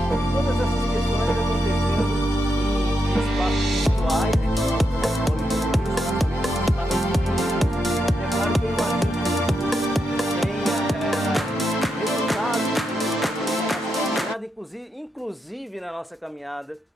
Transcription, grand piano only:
Already playing: F3 A3 C4 G4
0.10 F3 A#3 D4 A#4
1.27 F3 A#3 D4 A#4
1.98 G2 G3 A#3 D4 A#4
3.15 G2 G3 A#3 D4 A#4
3.85 A2 E3 A3 C4 A4
5.02 A2 E3 A3 C4 A4
5.73 F3 A3 C4 G4
6.90 F3 A3 C4 G4
7.60 F3 A#3 D4 A#4
8.77 F3 A#3 D4 A#4
9.48 G2 G3 A#3 D4 A#4
10.65 G2 G3 A#3 D4 A#4
11.35 A2 E3 A3 C4 A4
12.29 A2 E3 A3 C4 A4
13.23 A2 E3 A3 C4 A4
14.16 A2 E3 A3 C4 A4

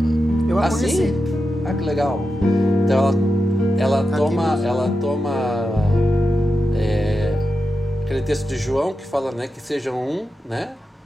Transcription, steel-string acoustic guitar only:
Already playing: D#3 A#3 D#4
0.29 G3
0.64 D4
0.98 A#2
1.33 D#4
1.68 G3
2.05 G4
2.42 G2 G3 A#3 F4 A#4
3.19 G3
3.59 A#3
3.99 D3
4.42 F4
4.85 G3
5.32 A#4
5.78 G2
5.83 G3
5.88 A#3
5.93 F4
5.97 A#4
7.21 A#4
7.26 D5
7.33 G5

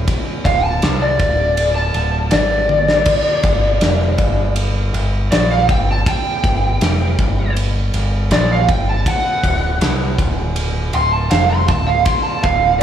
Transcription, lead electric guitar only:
0.45 F5
0.64 A5
1.02 D5
1.76 A5
2.32 D5
5.32 D5
5.51 F5
5.70 G5
5.91 A5
6.09 G5
8.32 D5
8.52 F5
8.70 G5
8.89 A5
9.08 F#5
10.95 C6
11.12 A5
11.31 F5
11.50 C6
11.69 A5
11.87 F5
12.05 C6
12.23 A5
12.43 F5
12.79 D5

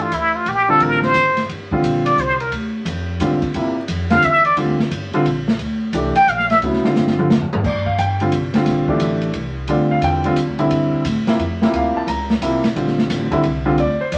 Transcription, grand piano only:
Already playing: D4 G4
0.69 D3 G3 C4 F4
1.72 D3 G3 C4 F4
3.21 D3 G3 C4 F4
3.55 C3 F3 A#3 E4
4.11 D3 G3 C4 F4
4.57 D3 G3 C4 F4
5.14 D3 G3 C4 F4
5.94 E3 A3 D4 G4
6.63 C#3 F#3 B3 E4
6.84 D3 G3 C4 F4
7.19 D3 G3 C4 F4
7.66 D5
7.86 F5
7.99 G5
8.21 D3 G3 C4 F4
8.55 D3 G3 C4 F4
8.88 E3 A3 D4 G4
9.69 D3 G3 C4 F4 D5
9.91 F5
10.04 G5
10.25 D3 G3 C4 F4
10.59 D3 G3 C4 E4
11.27 C3 F3 A#3 E4
11.62 C3 F3 A#3 E4
11.76 F5
11.97 A5
12.08 A#5
12.42 C3 F3 A#3 E4
12.76 D3 G3 C4 F4
13.31 D3 G3 C4 E4
13.66 D3 G3 C4 F4
13.80 D5
14.01 C5
14.14 D5

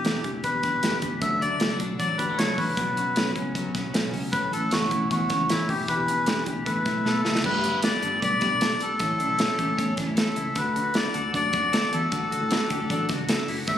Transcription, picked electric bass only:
Already playing: E1
0.24 E1
0.63 E1
0.83 F#1
1.02 G1
1.22 D2
1.60 C#2
1.80 B1
2.00 A1
2.19 D2
2.38 C#2
2.58 A1
2.77 B1
3.07 B1
3.35 C#2
3.75 B1
3.94 B1
4.13 C#2
4.33 A1
4.71 F#1
4.91 E1
5.11 E2
5.30 C#2
5.49 A1
5.69 E1
5.89 E1
6.17 E1
6.47 E1
6.66 A1
6.86 B1
7.05 B1
7.25 C#2
7.44 G1
8.03 G1
8.22 B1
8.42 B1
9.00 A1
9.29 B1
9.59 A1
9.79 E2
9.98 A1
10.37 C#2
10.56 D2
11.15 D2
11.34 F#2
11.54 F#2
11.73 D2
11.92 E2
12.12 D2
12.41 A2
12.71 D2
12.90 A1
13.09 C#2
13.48 F#1
13.68 G1

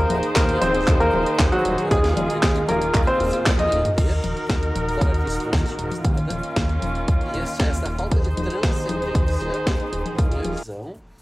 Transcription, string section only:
Already playing: D#3 D#4 G#4 C5
1.91 A#3 F4
3.98 D#3 D#4 F#4 A#4
6.05 D#3 A#3 C#4 F4
8.12 D#3 D#4 G#4 C5
10.19 A#3 F4

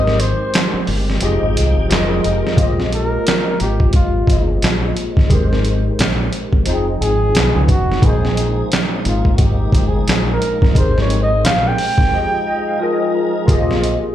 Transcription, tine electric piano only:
Already playing: G#3 D#4 G4 A#4 C5
1.21 F3 F4 G4 G#4 D#5
1.88 F3 F4 G4 G#4 A#4 D#5
2.55 G#3 A#3 F4 G4
2.61 C5 D#5
4.28 A#3 F4 G4 G#4 C5 D#5
5.27 G#3 D#4 G4
5.33 A#4 C5
6.66 F3 C4 D#4 G#4 G5
7.34 B2 A3 C#4 D#4 B4
8.00 A#2 F3 G#3
8.04 D#4 C5 G5
9.72 A#2 F3 G#3 D#4 C5 G5
10.73 G#3 D#4 G4
10.79 A#4 C5
12.11 F3 F4 G4 G#4 D#5
12.47 D#5
12.67 F5
12.80 F3 F4 G#4 A#4 D#5 G5 G#5
13.15 A#5
13.45 A#3 F4 G4
13.50 G#4 C5 D#5

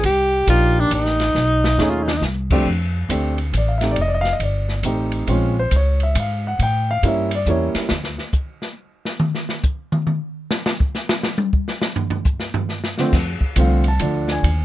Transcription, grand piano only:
0.48 A#3 D4 D#4 G4
1.79 A3 C#4 D#4 G#4
2.52 F2 A3 C4 D4 G4
3.09 A3 C4 D4 G4
3.57 D5
3.68 F5
3.78 A3 E5
3.82 C4 D#4 G4
3.92 D5
4.01 D#5
4.08 D5
4.14 D#5
4.21 F5
4.33 D#5
4.43 D5
4.84 A3 C4 D#4 G4
5.27 G#3 C4 C#4 F4
5.59 C5
5.76 C#5
6.03 E5
6.20 F5
6.47 F#5
6.63 G5
6.91 F5
7.03 G3 A#3 C#4 E4
7.08 E5
7.35 D5
7.48 G3 A#3 C#4 E4 C#5
12.99 D3 F3 A3 C4
13.56 D3 F3 A3 C4 F5
13.88 A5
14.00 D3 F3 A3 D4
14.32 G#5

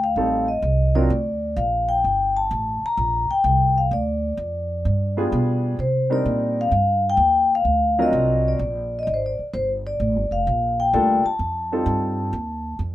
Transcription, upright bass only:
Already playing: D2
0.16 A1
0.62 C2
1.10 D2
1.57 A#1
2.04 G1
2.51 A1
2.83 muted upright bass stroke
2.97 A#1
3.31 muted upright bass stroke
3.44 C2
3.91 D2
4.37 F2
4.85 G2
5.32 B2
5.79 C3
6.26 A#2
6.72 G2
7.17 D#2
7.65 D2
8.13 C2
8.59 A#1
9.07 G#1
9.39 muted upright bass stroke
9.54 G1
10.00 A1
10.16 G1
10.31 F1
10.47 A#1
10.94 D2
11.25 muted upright bass stroke
11.39 F2
11.86 G2
12.33 D#2
12.79 F2

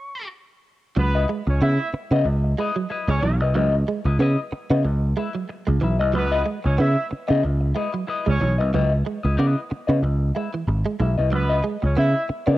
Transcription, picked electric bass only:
0.97 C#2
1.47 C#2
1.62 C#3
1.93 muted picked electric bass stroke
2.11 C#3
2.25 C#2
3.08 C#2
3.22 B1
3.40 C2
3.54 C#2
4.05 C#2
4.19 C#3
4.52 muted picked electric bass stroke
4.70 C#3
4.85 C#2
5.68 C#2
5.82 B1
6.00 C2
6.15 C#2
6.65 C#2
6.80 C#3
7.12 muted picked electric bass stroke
7.30 C#3
7.44 C#2
8.27 C#2
8.41 B1
8.60 C2
8.74 C#2
9.25 C#2
9.39 C#3
9.72 muted picked electric bass stroke
9.89 C#3
10.03 C#2
10.67 G#1
11.00 B1
11.18 C2
11.32 C#2
11.83 C#2
11.98 C#3
12.30 muted picked electric bass stroke
12.48 C#3

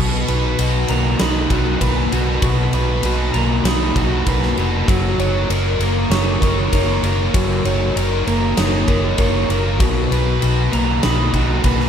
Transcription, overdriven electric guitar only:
Already playing: B2
0.29 B4
0.59 F#4
0.90 A#3
1.20 D#4
1.50 F#4
1.81 B4
2.13 F#4
2.44 B2
2.74 B4
3.06 F#4
3.37 A#3
3.67 D#4
3.98 F#4
4.28 B4
4.59 F#4
4.90 F#3
5.20 C#5
5.50 A#4
5.83 A#3
6.13 D#4
6.44 A#4
6.75 C#5
7.05 A#4
7.36 F#3
7.66 C#5
7.97 A#4
8.28 A#3
8.58 D#4
8.88 A#4
9.18 C#5
9.50 A#4
9.80 B2
10.12 B4
10.43 F#4
10.72 A#3
11.04 D#4
11.34 F#4
11.65 B4

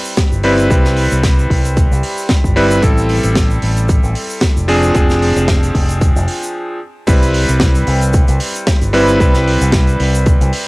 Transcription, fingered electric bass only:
0.32 G1
0.71 C2
1.12 C2
1.50 C2
1.91 C2
2.44 G1
2.83 A1
3.24 A1
3.62 A1
4.03 A1
4.56 F1
4.95 F1
5.36 F1
5.75 F1
6.16 F1
7.08 C2
7.49 C2
7.87 C2
8.28 C2
8.81 G1
9.20 C2
9.61 C2
10.00 C2
10.41 C2

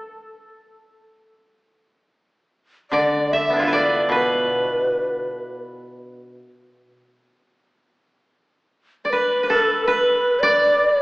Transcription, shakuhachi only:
2.91 D5
3.32 E5
3.73 D5
4.13 B4
9.05 D5
9.10 B4
9.48 A4
9.85 B4
10.40 D5

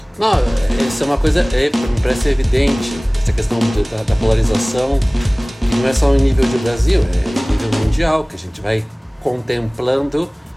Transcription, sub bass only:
0.33 E1
0.70 D1
1.16 E1
1.50 E1
1.87 E1
2.21 E1
2.57 D1
3.04 E1
3.38 E1
3.74 E1
4.08 F#1
4.45 E1
4.91 F#1
5.25 F#1
5.62 F#1
5.96 A1
6.32 G1
6.79 A1
7.13 A1
7.49 G1
7.83 E1

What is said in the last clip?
Não, essa é uma coisa, é, me parece evidente, essa questão de, da, da, polarização, e não é só em nível de Brasil, é em nível mundial, que a gente vai contemplando